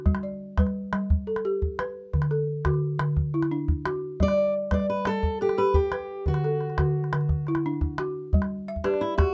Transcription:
0.06 balafon G3, calabash thump, calabash click
0.15 calabash click
0.23 balafon D5
0.58 balafon G3 B4, calabash thump, calabash click
0.67 calabash click
0.93 balafon G3, calabash click
1.10 calabash thump
1.27 balafon A4
1.36 calabash click
1.45 balafon G4
1.62 calabash thump
1.79 balafon B4, calabash click
2.13 balafon D3, calabash thump, calabash click
2.22 calabash click
2.31 balafon A4
2.65 balafon D3 F#4, calabash thump, calabash click
2.74 calabash click
2.99 balafon D3, calabash click
3.17 calabash thump
3.34 balafon E4
3.43 calabash click
3.51 balafon D4
3.68 calabash thump
3.86 balafon F#4, calabash click
4.20 balafon G3, steel-string acoustic guitar D5, calabash thump, calabash click
4.28 calabash click
4.38 balafon D5
4.71 balafon G3 B4, steel-string acoustic guitar D5, calabash thump, calabash click
4.80 calabash click
4.90 steel-string acoustic guitar B4
5.05 balafon G3, steel-string acoustic guitar A4, calabash click
5.23 calabash thump
5.41 steel-string acoustic guitar G4, balafon A4
5.49 calabash click
5.58 balafon G4, steel-string acoustic guitar B4
5.74 steel-string acoustic guitar G4, calabash thump
5.92 balafon B4, calabash click
6.26 balafon D3, steel-string acoustic guitar F#4, calabash thump
6.34 calabash click
6.44 balafon A4
6.61 calabash click
6.70 calabash click
6.78 balafon D3 F#4, calabash thump, calabash click
7.04 calabash click
7.13 balafon D3, calabash click
7.21 calabash click
7.29 calabash thump
7.47 balafon E4, calabash click
7.55 calabash click
7.66 balafon D4
7.81 calabash thump
7.98 balafon F#4, calabash click
8.33 balafon G3, calabash thump
8.42 calabash click
8.68 balafon E5
8.76 calabash thump
8.84 steel-string acoustic guitar D4, balafon G4 B4, calabash click
8.94 calabash click
9.01 steel-string acoustic guitar E4, calabash click
9.18 steel-string acoustic guitar F#4, balafon G4, calabash thump, calabash click

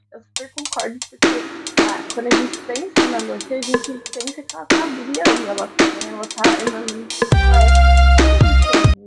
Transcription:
0.36 closed hi-hat
0.58 closed hi-hat
0.65 closed hi-hat
0.73 closed hi-hat
0.80 closed hi-hat
1.02 closed hi-hat
1.23 snare, clap, closed hi-hat
1.67 closed hi-hat
1.78 snare, clap
1.89 closed hi-hat
2.10 closed hi-hat
2.32 snare, clap
2.53 closed hi-hat
2.76 closed hi-hat
2.97 snare, clap, closed hi-hat
3.19 closed hi-hat
3.41 closed hi-hat
3.63 open hi-hat
3.74 cross-stick
3.84 closed hi-hat
4.06 closed hi-hat
4.13 closed hi-hat
4.20 closed hi-hat
4.27 closed hi-hat
4.49 closed hi-hat
4.71 snare, clap, closed hi-hat
5.14 closed hi-hat
5.26 snare, clap
5.36 closed hi-hat
5.58 closed hi-hat
5.80 snare, clap
6.01 closed hi-hat
6.23 closed hi-hat
6.31 closed hi-hat
6.38 closed hi-hat
6.45 snare, clap, closed hi-hat
6.52 closed hi-hat
6.60 closed hi-hat
6.67 cross-stick, closed hi-hat
6.88 closed hi-hat
7.10 open hi-hat
7.22 cross-stick
7.32 808-style bass C2, violin section G4 G5, kick, closed hi-hat
7.54 violin section F5 F6, closed hi-hat
7.61 closed hi-hat
7.68 closed hi-hat
7.75 closed hi-hat
7.97 closed hi-hat
8.18 violin section D#5 D#6, snare, clap, closed hi-hat
8.41 808-style bass C2, violin section F5 F6, kick
8.62 violin section D#5 D#6, closed hi-hat
8.74 snare, clap
8.84 808-style bass C2, kick, closed hi-hat

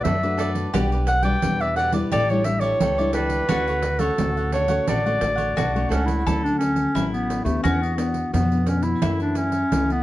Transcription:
Already playing: nylon-string guitar A3 D4 F#4, mandolin F#4
0.04 upright bass F#2, nylon-string guitar F#3, cavaquinho D4 A4 B4 D5, clarinet E5, pandeiro
0.23 nylon-string guitar A3 D4 F#4, cavaquinho A4 B4 D5, pandeiro
0.38 cavaquinho D4 A4 B4 D5, pandeiro
0.55 pandeiro
0.73 upright bass B1, nylon-string guitar B2 G3 D4, cavaquinho F#4 G4 B4 D5, mandolin G4, pandeiro
0.92 cavaquinho G4 B4 D5, pandeiro
1.07 clarinet F#5, muted cavaquinho stroke, pandeiro
1.23 nylon-string guitar G3 D4 F#4, cavaquinho G4 B4 D5, clarinet G5, pandeiro
1.42 upright bass E2, nylon-string guitar B2 G3 D4, pandeiro
1.61 cavaquinho G4 B4 D5, clarinet E5, pandeiro
1.76 cavaquinho F#4 G4 B4 D5, clarinet F#5, pandeiro
1.92 nylon-string guitar G3 D4 E4, cavaquinho G4 B4 D5, pandeiro
2.11 upright bass A1, nylon-string guitar A2, cavaquinho G4 A4 D5 E5, mandolin G4, clarinet D5, pandeiro
2.30 nylon-string guitar G3 D4 E4, cavaquinho A4 D5 E5, clarinet C#5, pandeiro
2.44 nylon-string guitar G3 D4 E4, clarinet E5, muted cavaquinho stroke, pandeiro
2.61 cavaquinho A4 D5 E5, clarinet C#5, pandeiro
2.81 upright bass C#2, nylon-string guitar E3, cavaquinho G4 A4 D5 E5, pandeiro
2.98 nylon-string guitar G3 D4 E4, cavaquinho A4 D5 E5, pandeiro
3.13 cavaquinho G4 A4 D5 E5, clarinet B4, pandeiro
3.30 pandeiro
3.49 upright bass D2, nylon-string guitar D3 A3 C#4 F#4, cavaquinho D4 A4 C#5 F#5, mandolin F#4, pandeiro
3.67 cavaquinho A4 C#5 F#5, pandeiro
3.82 muted cavaquinho stroke, pandeiro
3.99 nylon-string guitar A3 C#4 F#4, clarinet A4, cavaquinho A4 C#5 F#5, pandeiro
4.18 upright bass D2, nylon-string guitar A2 A3 C#4 F#4, pandeiro
4.37 cavaquinho A4 C#5 F#5, pandeiro
4.52 cavaquinho D4 A4 C#5 F#5, clarinet C#5, pandeiro
4.68 nylon-string guitar A3 C#4 F#4, cavaquinho A4 C#5 F#5, pandeiro
4.87 upright bass A1, nylon-string guitar D3, cavaquinho D4 A4 C#5 F#5, clarinet D5, pandeiro
5.05 nylon-string guitar A3 C#4 F#4, cavaquinho A4 C#5 F#5, pandeiro
5.21 upright bass A1, nylon-string guitar A3 F#4, muted cavaquinho stroke, pandeiro
5.36 cavaquinho A4 C#5 F#5, pandeiro
5.56 upright bass B1, nylon-string guitar A2, cavaquinho D4 A4 C#5 F#5, mandolin F#4, pandeiro
5.74 nylon-string guitar A3 C#4 F#4, cavaquinho A4 C#5 F#5, pandeiro
5.89 upright bass C#2, clarinet C#4, cavaquinho D4 A4 C#5 F#5, pandeiro
6.06 clarinet E4, pandeiro
6.26 upright bass D2, nylon-string guitar D3 F#3 A3 C#4, mandolin A4, pandeiro
6.44 clarinet D4, pandeiro
6.58 clarinet C#4, pandeiro
6.76 pandeiro
6.95 upright bass A1, nylon-string guitar A2 F#3 A3 C#4, mandolin E4, pandeiro
7.13 clarinet B3, pandeiro
7.30 pandeiro
7.44 upright bass D2, clarinet A3, nylon-string guitar B3 D4 G4, pandeiro
7.63 upright bass E2, nylon-string guitar E3, clarinet C#4, mandolin F#4, pandeiro
7.82 clarinet B3, pandeiro
7.97 nylon-string guitar B3 D4, clarinet B3, pandeiro
8.14 pandeiro
8.34 upright bass F2, nylon-string guitar B2, clarinet B3, pandeiro
8.52 nylon-string guitar B3 D4, pandeiro
8.67 clarinet C#4, pandeiro
8.83 clarinet E4, pandeiro
9.02 nylon-string guitar F#2 E3 A3 C#4, upright bass F#2, mandolin E4, pandeiro
9.20 clarinet D4, pandeiro
9.36 clarinet C#4, pandeiro
9.52 pandeiro
9.72 upright bass C#2, nylon-string guitar C#3 E3 A3 C#4, pandeiro
9.90 clarinet B3, pandeiro

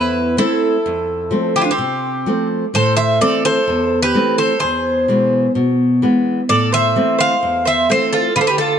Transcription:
Already playing: nylon-string guitar E2, mandolin E4, bouzouki B4
0.37 nylon-string guitar A3 C4 E4, mandolin E4, bouzouki A4
0.86 nylon-string guitar F2
1.31 nylon-string guitar F3 A3 C4
1.56 mandolin E4, bouzouki G4
1.61 mandolin D4, bouzouki F4
1.71 mandolin C4, bouzouki G4
1.78 nylon-string guitar C3
2.26 nylon-string guitar F3 A3 C4
2.74 nylon-string guitar A2, mandolin A4, bouzouki C5
2.97 mandolin C5, bouzouki E5
3.21 nylon-string guitar E3 A3 C4, mandolin A4, bouzouki D5
3.45 mandolin A4, bouzouki C5
3.68 nylon-string guitar E2
4.03 mandolin G4, bouzouki B4
4.14 nylon-string guitar E3 A3 C4
4.38 mandolin A4, bouzouki C5
4.59 nylon-string guitar E2, mandolin G#4, bouzouki C5
5.08 nylon-string guitar B2 E3 G#3
5.55 nylon-string guitar B2
6.02 nylon-string guitar E3 G#3 B3
6.49 nylon-string guitar A2, mandolin A4, bouzouki D5
6.72 mandolin C5, bouzouki E5
6.96 nylon-string guitar E3 A3 C4
7.19 mandolin C5, bouzouki F5
7.43 nylon-string guitar E2
7.65 mandolin C5, bouzouki E5
7.89 nylon-string guitar E3 A3 C4, mandolin A4, bouzouki C5
8.13 mandolin F4, bouzouki A4
8.36 nylon-string guitar D3, mandolin F4, bouzouki B4
8.41 mandolin A4, bouzouki C5
8.47 mandolin G4, bouzouki B4
8.58 mandolin F4, bouzouki A4

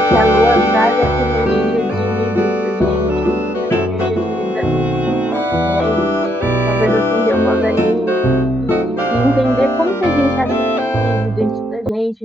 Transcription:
Already playing: saxophone section D4 A4 B4 G5
0.11 grand piano D2 F#3
0.56 grand piano G3 A3 B3 F#4
1.02 grand piano D2
1.46 saxophone section D3 A3 B3 G4, grand piano G3 A3 B3 F#4
1.76 saxophone section D3 A3 B3 F#4
1.90 grand piano G2, saxophone section B3 F#4 A4 D5
2.35 grand piano G3 A3 B3 F#4, saxophone section B3 F#4 A4 D5
2.80 grand piano D2 F#3, saxophone section A3 D4 F#4 B4
3.09 saxophone section F#3 B3 D4 A4
3.22 saxophone section F#3 B3 D4 G4 A4, grand piano G3 A3 B3 F#4
3.54 saxophone section A3 D4 F#4 B4
3.70 grand piano F#2 F#3, saxophone section F#3 C4 E4 A4
3.99 saxophone section E3 A3 C4 F#4
4.14 saxophone section E3 A3 C4 F#4, grand piano A3 E4 F#4
4.62 grand piano B1 D#3
5.07 grand piano A3 B3 C4 D#4
5.33 saxophone section E4 B4 D5 F#5
5.52 grand piano E2 E3
5.79 saxophone section D4 G4 B4 E5
5.97 grand piano G3 D4 E4
6.24 saxophone section G3 D4 E4 B4
6.41 grand piano B1 B2, saxophone section B3 E4 G4 D5
6.85 grand piano G3 D4 E4, saxophone section D4 G4 B4 E5
7.30 grand piano F2, saxophone section A3 D#4 F#4 C5
7.60 saxophone section G3 C4 D#4 B4
7.76 saxophone section F#3 C4 D#4 A4, grand piano F#3 A3 D#4 F4
8.07 saxophone section A3 D#4 F#4 C5
8.23 grand piano C2 C3
8.69 grand piano F#3 A3 D#4 F4, saxophone section C4 F#4 A4 D#5
8.97 saxophone section D4 G4 C5 F5
9.14 grand piano A#1
9.43 saxophone section D4 G4 C5 E5
9.59 grand piano A#3 C4 D4 G4
9.87 saxophone section G3 D4 F4 A#4
10.01 grand piano F1, saxophone section C4 F4 G4 D5
10.45 grand piano A#3 C4, saxophone section C4 F4 A4 D#5 E5
10.49 grand piano D4 G4
10.78 saxophone section E4 A4 C5 G5
10.94 grand piano A1
11.40 grand piano A3 C4 G4
11.86 grand piano G#2 C4

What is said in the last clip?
que a lua traga essa energia de Libra pra gente, tudo que essa energia de Libra tem pra ensinar pra gente, e talvez acender uma velhinha, e, e, e, entender como que a gente acha esse equilíbrio dentro da gente,